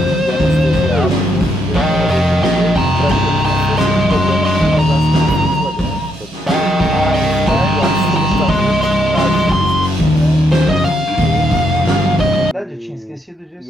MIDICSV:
0, 0, Header, 1, 5, 480
1, 0, Start_track
1, 0, Key_signature, -3, "minor"
1, 0, Tempo, 673401
1, 285, Time_signature, 4, 2, 24, 8
1, 8919, End_track
2, 0, Start_track
2, 0, Title_t, "Lead electric guitar"
2, 0, Program_c, 0, 29
2, 0, Note_on_c, 0, 72, 86
2, 738, Note_off_c, 0, 72, 0
2, 1254, Note_on_c, 0, 75, 86
2, 1258, Note_on_c, 0, 79, 95
2, 1485, Note_off_c, 0, 79, 0
2, 1490, Note_off_c, 0, 75, 0
2, 1500, Note_on_c, 0, 75, 83
2, 1507, Note_on_c, 0, 79, 73
2, 1718, Note_off_c, 0, 75, 0
2, 1728, Note_off_c, 0, 79, 0
2, 1734, Note_on_c, 0, 75, 86
2, 1740, Note_on_c, 0, 79, 66
2, 1954, Note_off_c, 0, 75, 0
2, 1957, Note_off_c, 0, 79, 0
2, 1966, Note_on_c, 0, 79, 84
2, 1978, Note_on_c, 0, 82, 93
2, 2189, Note_off_c, 0, 79, 0
2, 2205, Note_off_c, 0, 82, 0
2, 2217, Note_on_c, 0, 79, 80
2, 2224, Note_on_c, 0, 82, 94
2, 2435, Note_off_c, 0, 79, 0
2, 2448, Note_off_c, 0, 82, 0
2, 2457, Note_on_c, 0, 79, 80
2, 2462, Note_on_c, 0, 82, 75
2, 2675, Note_off_c, 0, 79, 0
2, 2685, Note_off_c, 0, 82, 0
2, 2692, Note_on_c, 0, 75, 87
2, 2699, Note_on_c, 0, 84, 93
2, 2912, Note_off_c, 0, 75, 0
2, 2925, Note_off_c, 0, 84, 0
2, 2935, Note_on_c, 0, 75, 60
2, 2941, Note_on_c, 0, 84, 76
2, 3154, Note_off_c, 0, 75, 0
2, 3166, Note_off_c, 0, 84, 0
2, 3173, Note_on_c, 0, 75, 78
2, 3181, Note_on_c, 0, 84, 75
2, 3393, Note_off_c, 0, 75, 0
2, 3406, Note_off_c, 0, 84, 0
2, 3414, Note_on_c, 0, 82, 106
2, 4341, Note_off_c, 0, 82, 0
2, 4612, Note_on_c, 0, 75, 101
2, 4616, Note_on_c, 0, 79, 119
2, 4842, Note_off_c, 0, 75, 0
2, 4844, Note_off_c, 0, 79, 0
2, 4851, Note_on_c, 0, 75, 64
2, 4854, Note_on_c, 0, 79, 80
2, 5072, Note_off_c, 0, 75, 0
2, 5083, Note_off_c, 0, 79, 0
2, 5091, Note_on_c, 0, 75, 86
2, 5098, Note_on_c, 0, 79, 84
2, 5312, Note_off_c, 0, 75, 0
2, 5321, Note_off_c, 0, 79, 0
2, 5329, Note_on_c, 0, 79, 89
2, 5333, Note_on_c, 0, 82, 95
2, 5551, Note_off_c, 0, 79, 0
2, 5562, Note_off_c, 0, 82, 0
2, 5580, Note_on_c, 0, 79, 81
2, 5589, Note_on_c, 0, 82, 84
2, 5797, Note_off_c, 0, 79, 0
2, 5810, Note_off_c, 0, 82, 0
2, 5816, Note_on_c, 0, 79, 79
2, 5821, Note_on_c, 0, 82, 95
2, 6035, Note_off_c, 0, 79, 0
2, 6047, Note_off_c, 0, 82, 0
2, 6050, Note_on_c, 0, 75, 83
2, 6059, Note_on_c, 0, 84, 94
2, 6271, Note_off_c, 0, 75, 0
2, 6286, Note_off_c, 0, 84, 0
2, 6297, Note_on_c, 0, 75, 92
2, 6302, Note_on_c, 0, 84, 81
2, 6516, Note_off_c, 0, 75, 0
2, 6526, Note_off_c, 0, 84, 0
2, 6540, Note_on_c, 0, 75, 97
2, 6548, Note_on_c, 0, 84, 114
2, 6757, Note_off_c, 0, 75, 0
2, 6771, Note_off_c, 0, 84, 0
2, 6790, Note_on_c, 0, 84, 85
2, 7012, Note_off_c, 0, 84, 0
2, 7498, Note_on_c, 0, 72, 112
2, 7617, Note_off_c, 0, 72, 0
2, 7617, Note_on_c, 0, 75, 85
2, 7728, Note_on_c, 0, 77, 113
2, 7729, Note_off_c, 0, 75, 0
2, 8660, Note_off_c, 0, 77, 0
2, 8697, Note_on_c, 0, 75, 87
2, 8919, Note_off_c, 0, 75, 0
2, 8919, End_track
3, 0, Start_track
3, 0, Title_t, "Distorted electric guitar"
3, 0, Program_c, 1, 30
3, 278, Note_on_c, 1, 39, 109
3, 281, Note_on_c, 1, 46, 103
3, 286, Note_on_c, 1, 51, 112
3, 515, Note_off_c, 1, 39, 0
3, 516, Note_off_c, 1, 46, 0
3, 519, Note_off_c, 1, 51, 0
3, 519, Note_on_c, 1, 41, 105
3, 520, Note_on_c, 1, 48, 102
3, 526, Note_on_c, 1, 53, 110
3, 752, Note_off_c, 1, 41, 0
3, 755, Note_on_c, 1, 43, 83
3, 756, Note_off_c, 1, 48, 0
3, 759, Note_off_c, 1, 53, 0
3, 760, Note_on_c, 1, 50, 86
3, 763, Note_on_c, 1, 55, 93
3, 991, Note_off_c, 1, 43, 0
3, 996, Note_off_c, 1, 50, 0
3, 996, Note_on_c, 1, 36, 96
3, 997, Note_off_c, 1, 55, 0
3, 999, Note_on_c, 1, 43, 98
3, 1007, Note_on_c, 1, 48, 104
3, 1234, Note_off_c, 1, 36, 0
3, 1235, Note_off_c, 1, 43, 0
3, 1239, Note_off_c, 1, 48, 0
3, 1241, Note_on_c, 1, 46, 106
3, 1245, Note_on_c, 1, 53, 105
3, 1251, Note_on_c, 1, 58, 112
3, 1476, Note_off_c, 1, 46, 0
3, 1478, Note_off_c, 1, 53, 0
3, 1481, Note_off_c, 1, 58, 0
3, 1481, Note_on_c, 1, 41, 80
3, 1487, Note_on_c, 1, 48, 85
3, 1488, Note_on_c, 1, 53, 80
3, 1716, Note_off_c, 1, 41, 0
3, 1719, Note_off_c, 1, 48, 0
3, 1720, Note_off_c, 1, 53, 0
3, 1722, Note_on_c, 1, 46, 80
3, 1729, Note_on_c, 1, 53, 93
3, 1733, Note_on_c, 1, 58, 99
3, 1957, Note_off_c, 1, 46, 0
3, 1958, Note_off_c, 1, 53, 0
3, 1961, Note_on_c, 1, 41, 97
3, 1962, Note_off_c, 1, 58, 0
3, 1963, Note_on_c, 1, 48, 92
3, 1967, Note_on_c, 1, 53, 92
3, 2193, Note_off_c, 1, 41, 0
3, 2196, Note_on_c, 1, 36, 107
3, 2197, Note_off_c, 1, 48, 0
3, 2199, Note_off_c, 1, 53, 0
3, 2201, Note_on_c, 1, 43, 109
3, 2208, Note_on_c, 1, 48, 105
3, 2914, Note_off_c, 1, 36, 0
3, 2916, Note_off_c, 1, 43, 0
3, 2920, Note_off_c, 1, 48, 0
3, 2925, Note_on_c, 1, 42, 92
3, 2929, Note_on_c, 1, 49, 94
3, 2932, Note_on_c, 1, 54, 107
3, 3278, Note_off_c, 1, 42, 0
3, 3280, Note_off_c, 1, 49, 0
3, 3282, Note_off_c, 1, 54, 0
3, 3284, Note_on_c, 1, 39, 92
3, 3292, Note_on_c, 1, 46, 97
3, 3293, Note_on_c, 1, 51, 93
3, 3757, Note_off_c, 1, 39, 0
3, 3762, Note_off_c, 1, 46, 0
3, 3762, Note_off_c, 1, 51, 0
3, 3764, Note_on_c, 1, 42, 89
3, 3770, Note_on_c, 1, 49, 101
3, 3878, Note_off_c, 1, 42, 0
3, 3881, Note_off_c, 1, 49, 0
3, 4842, Note_on_c, 1, 36, 94
3, 4848, Note_on_c, 1, 43, 87
3, 4851, Note_on_c, 1, 48, 96
3, 5317, Note_off_c, 1, 36, 0
3, 5320, Note_off_c, 1, 43, 0
3, 5321, Note_off_c, 1, 48, 0
3, 5324, Note_on_c, 1, 39, 73
3, 5329, Note_on_c, 1, 46, 99
3, 5438, Note_off_c, 1, 39, 0
3, 5440, Note_off_c, 1, 46, 0
3, 5443, Note_on_c, 1, 43, 97
3, 5449, Note_on_c, 1, 50, 100
3, 5452, Note_on_c, 1, 55, 99
3, 5915, Note_off_c, 1, 43, 0
3, 5918, Note_on_c, 1, 36, 99
3, 5920, Note_off_c, 1, 50, 0
3, 5922, Note_off_c, 1, 55, 0
3, 5924, Note_on_c, 1, 43, 108
3, 6035, Note_off_c, 1, 36, 0
3, 6038, Note_off_c, 1, 43, 0
3, 6043, Note_on_c, 1, 36, 95
3, 6050, Note_on_c, 1, 43, 109
3, 6051, Note_on_c, 1, 48, 106
3, 6757, Note_off_c, 1, 36, 0
3, 6760, Note_on_c, 1, 42, 98
3, 6761, Note_off_c, 1, 43, 0
3, 6762, Note_off_c, 1, 48, 0
3, 6763, Note_on_c, 1, 49, 102
3, 6768, Note_on_c, 1, 54, 103
3, 7129, Note_off_c, 1, 42, 0
3, 7129, Note_on_c, 1, 39, 84
3, 7135, Note_off_c, 1, 49, 0
3, 7135, Note_on_c, 1, 46, 102
3, 7140, Note_off_c, 1, 54, 0
3, 7140, Note_on_c, 1, 51, 95
3, 7600, Note_off_c, 1, 39, 0
3, 7603, Note_on_c, 1, 42, 95
3, 7604, Note_off_c, 1, 46, 0
3, 7606, Note_off_c, 1, 51, 0
3, 7610, Note_on_c, 1, 49, 109
3, 7718, Note_off_c, 1, 42, 0
3, 7722, Note_off_c, 1, 49, 0
3, 7963, Note_on_c, 1, 39, 99
3, 7968, Note_on_c, 1, 46, 113
3, 7974, Note_on_c, 1, 51, 110
3, 8198, Note_off_c, 1, 39, 0
3, 8201, Note_off_c, 1, 46, 0
3, 8201, Note_on_c, 1, 41, 117
3, 8203, Note_off_c, 1, 51, 0
3, 8207, Note_on_c, 1, 48, 107
3, 8211, Note_on_c, 1, 53, 115
3, 8437, Note_off_c, 1, 41, 0
3, 8440, Note_off_c, 1, 48, 0
3, 8442, Note_off_c, 1, 53, 0
3, 8444, Note_on_c, 1, 43, 85
3, 8449, Note_on_c, 1, 50, 91
3, 8453, Note_on_c, 1, 55, 105
3, 8679, Note_off_c, 1, 43, 0
3, 8681, Note_off_c, 1, 50, 0
3, 8683, Note_off_c, 1, 55, 0
3, 8689, Note_on_c, 1, 36, 84
3, 8692, Note_on_c, 1, 43, 98
3, 8697, Note_on_c, 1, 48, 98
3, 8919, Note_off_c, 1, 36, 0
3, 8919, Note_off_c, 1, 43, 0
3, 8919, Note_off_c, 1, 48, 0
3, 8919, End_track
4, 0, Start_track
4, 0, Title_t, "Picked electric bass"
4, 0, Program_c, 2, 34
4, 285, Note_on_c, 2, 27, 86
4, 509, Note_off_c, 2, 27, 0
4, 525, Note_on_c, 2, 29, 103
4, 749, Note_off_c, 2, 29, 0
4, 762, Note_on_c, 2, 31, 100
4, 987, Note_off_c, 2, 31, 0
4, 1006, Note_on_c, 2, 24, 104
4, 1229, Note_off_c, 2, 24, 0
4, 1243, Note_on_c, 2, 34, 104
4, 1468, Note_off_c, 2, 34, 0
4, 1481, Note_on_c, 2, 29, 89
4, 1707, Note_off_c, 2, 29, 0
4, 1719, Note_on_c, 2, 34, 97
4, 1946, Note_off_c, 2, 34, 0
4, 1965, Note_on_c, 2, 29, 93
4, 2188, Note_off_c, 2, 29, 0
4, 2208, Note_on_c, 2, 24, 90
4, 2898, Note_off_c, 2, 24, 0
4, 2928, Note_on_c, 2, 30, 98
4, 3262, Note_off_c, 2, 30, 0
4, 3288, Note_on_c, 2, 27, 89
4, 3738, Note_off_c, 2, 27, 0
4, 3766, Note_on_c, 2, 30, 93
4, 3877, Note_off_c, 2, 30, 0
4, 4848, Note_on_c, 2, 24, 101
4, 5298, Note_off_c, 2, 24, 0
4, 5328, Note_on_c, 2, 27, 99
4, 5438, Note_off_c, 2, 27, 0
4, 5448, Note_on_c, 2, 31, 90
4, 5899, Note_off_c, 2, 31, 0
4, 5927, Note_on_c, 2, 24, 97
4, 6038, Note_off_c, 2, 24, 0
4, 6047, Note_on_c, 2, 24, 91
4, 6739, Note_off_c, 2, 24, 0
4, 6767, Note_on_c, 2, 30, 104
4, 7102, Note_off_c, 2, 30, 0
4, 7127, Note_on_c, 2, 27, 95
4, 7579, Note_off_c, 2, 27, 0
4, 7608, Note_on_c, 2, 30, 104
4, 7720, Note_off_c, 2, 30, 0
4, 7969, Note_on_c, 2, 27, 95
4, 8192, Note_off_c, 2, 27, 0
4, 8207, Note_on_c, 2, 29, 98
4, 8430, Note_off_c, 2, 29, 0
4, 8451, Note_on_c, 2, 31, 95
4, 8673, Note_off_c, 2, 31, 0
4, 8690, Note_on_c, 2, 24, 99
4, 8912, Note_off_c, 2, 24, 0
4, 8919, End_track
5, 0, Start_track
5, 0, Title_t, "Drums"
5, 44, Note_on_c, 9, 46, 50
5, 115, Note_off_c, 9, 46, 0
5, 181, Note_on_c, 9, 38, 35
5, 252, Note_off_c, 9, 38, 0
5, 285, Note_on_c, 9, 36, 109
5, 285, Note_on_c, 9, 46, 71
5, 356, Note_off_c, 9, 36, 0
5, 357, Note_off_c, 9, 46, 0
5, 524, Note_on_c, 9, 36, 110
5, 525, Note_on_c, 9, 46, 55
5, 595, Note_off_c, 9, 36, 0
5, 597, Note_off_c, 9, 46, 0
5, 664, Note_on_c, 9, 38, 35
5, 735, Note_off_c, 9, 38, 0
5, 766, Note_on_c, 9, 46, 81
5, 781, Note_on_c, 9, 38, 108
5, 837, Note_off_c, 9, 46, 0
5, 852, Note_off_c, 9, 38, 0
5, 1004, Note_on_c, 9, 46, 59
5, 1005, Note_on_c, 9, 36, 106
5, 1075, Note_off_c, 9, 46, 0
5, 1076, Note_off_c, 9, 36, 0
5, 1242, Note_on_c, 9, 46, 90
5, 1243, Note_on_c, 9, 36, 119
5, 1314, Note_off_c, 9, 36, 0
5, 1314, Note_off_c, 9, 46, 0
5, 1484, Note_on_c, 9, 46, 65
5, 1555, Note_off_c, 9, 46, 0
5, 1722, Note_on_c, 9, 46, 80
5, 1737, Note_on_c, 9, 38, 116
5, 1793, Note_off_c, 9, 46, 0
5, 1808, Note_off_c, 9, 38, 0
5, 1964, Note_on_c, 9, 36, 95
5, 1964, Note_on_c, 9, 46, 53
5, 2035, Note_off_c, 9, 36, 0
5, 2035, Note_off_c, 9, 46, 0
5, 2099, Note_on_c, 9, 38, 34
5, 2170, Note_off_c, 9, 38, 0
5, 2205, Note_on_c, 9, 36, 101
5, 2205, Note_on_c, 9, 49, 87
5, 2276, Note_off_c, 9, 49, 0
5, 2277, Note_off_c, 9, 36, 0
5, 2449, Note_on_c, 9, 46, 63
5, 2520, Note_off_c, 9, 46, 0
5, 2689, Note_on_c, 9, 46, 82
5, 2704, Note_on_c, 9, 38, 108
5, 2760, Note_off_c, 9, 46, 0
5, 2775, Note_off_c, 9, 38, 0
5, 2927, Note_on_c, 9, 36, 99
5, 2927, Note_on_c, 9, 46, 62
5, 2998, Note_off_c, 9, 36, 0
5, 2998, Note_off_c, 9, 46, 0
5, 3167, Note_on_c, 9, 46, 87
5, 3238, Note_off_c, 9, 46, 0
5, 3287, Note_on_c, 9, 36, 107
5, 3359, Note_off_c, 9, 36, 0
5, 3414, Note_on_c, 9, 46, 58
5, 3486, Note_off_c, 9, 46, 0
5, 3648, Note_on_c, 9, 46, 85
5, 3663, Note_on_c, 9, 38, 104
5, 3719, Note_off_c, 9, 46, 0
5, 3734, Note_off_c, 9, 38, 0
5, 3768, Note_on_c, 9, 36, 113
5, 3839, Note_off_c, 9, 36, 0
5, 3884, Note_on_c, 9, 46, 47
5, 3956, Note_off_c, 9, 46, 0
5, 4127, Note_on_c, 9, 36, 100
5, 4128, Note_on_c, 9, 46, 84
5, 4199, Note_off_c, 9, 36, 0
5, 4200, Note_off_c, 9, 46, 0
5, 4371, Note_on_c, 9, 46, 55
5, 4442, Note_off_c, 9, 46, 0
5, 4503, Note_on_c, 9, 38, 34
5, 4575, Note_off_c, 9, 38, 0
5, 4610, Note_on_c, 9, 46, 69
5, 4625, Note_on_c, 9, 38, 120
5, 4681, Note_off_c, 9, 46, 0
5, 4696, Note_off_c, 9, 38, 0
5, 4848, Note_on_c, 9, 36, 99
5, 4851, Note_on_c, 9, 46, 55
5, 4919, Note_off_c, 9, 36, 0
5, 4922, Note_off_c, 9, 46, 0
5, 5089, Note_on_c, 9, 46, 88
5, 5160, Note_off_c, 9, 46, 0
5, 5326, Note_on_c, 9, 46, 55
5, 5327, Note_on_c, 9, 36, 109
5, 5397, Note_off_c, 9, 46, 0
5, 5398, Note_off_c, 9, 36, 0
5, 5565, Note_on_c, 9, 46, 79
5, 5580, Note_on_c, 9, 38, 113
5, 5637, Note_off_c, 9, 46, 0
5, 5652, Note_off_c, 9, 38, 0
5, 5805, Note_on_c, 9, 46, 54
5, 5877, Note_off_c, 9, 46, 0
5, 5927, Note_on_c, 9, 36, 98
5, 5943, Note_on_c, 9, 38, 34
5, 5999, Note_off_c, 9, 36, 0
5, 6014, Note_off_c, 9, 38, 0
5, 6047, Note_on_c, 9, 36, 109
5, 6048, Note_on_c, 9, 46, 75
5, 6119, Note_off_c, 9, 36, 0
5, 6119, Note_off_c, 9, 46, 0
5, 6286, Note_on_c, 9, 46, 63
5, 6357, Note_off_c, 9, 46, 0
5, 6526, Note_on_c, 9, 46, 80
5, 6541, Note_on_c, 9, 38, 105
5, 6597, Note_off_c, 9, 46, 0
5, 6612, Note_off_c, 9, 38, 0
5, 6765, Note_on_c, 9, 46, 64
5, 6767, Note_on_c, 9, 36, 111
5, 6837, Note_off_c, 9, 46, 0
5, 6839, Note_off_c, 9, 36, 0
5, 7004, Note_on_c, 9, 46, 100
5, 7075, Note_off_c, 9, 46, 0
5, 7128, Note_on_c, 9, 36, 104
5, 7199, Note_off_c, 9, 36, 0
5, 7247, Note_on_c, 9, 46, 62
5, 7319, Note_off_c, 9, 46, 0
5, 7489, Note_on_c, 9, 46, 83
5, 7503, Note_on_c, 9, 38, 112
5, 7560, Note_off_c, 9, 46, 0
5, 7575, Note_off_c, 9, 38, 0
5, 7608, Note_on_c, 9, 36, 95
5, 7680, Note_off_c, 9, 36, 0
5, 7730, Note_on_c, 9, 46, 56
5, 7801, Note_off_c, 9, 46, 0
5, 7967, Note_on_c, 9, 46, 82
5, 7969, Note_on_c, 9, 36, 103
5, 8038, Note_off_c, 9, 46, 0
5, 8040, Note_off_c, 9, 36, 0
5, 8206, Note_on_c, 9, 46, 63
5, 8208, Note_on_c, 9, 36, 104
5, 8277, Note_off_c, 9, 46, 0
5, 8279, Note_off_c, 9, 36, 0
5, 8346, Note_on_c, 9, 38, 33
5, 8417, Note_off_c, 9, 38, 0
5, 8449, Note_on_c, 9, 46, 84
5, 8464, Note_on_c, 9, 38, 105
5, 8520, Note_off_c, 9, 46, 0
5, 8535, Note_off_c, 9, 38, 0
5, 8687, Note_on_c, 9, 46, 56
5, 8688, Note_on_c, 9, 36, 104
5, 8758, Note_off_c, 9, 46, 0
5, 8760, Note_off_c, 9, 36, 0
5, 8919, End_track
0, 0, End_of_file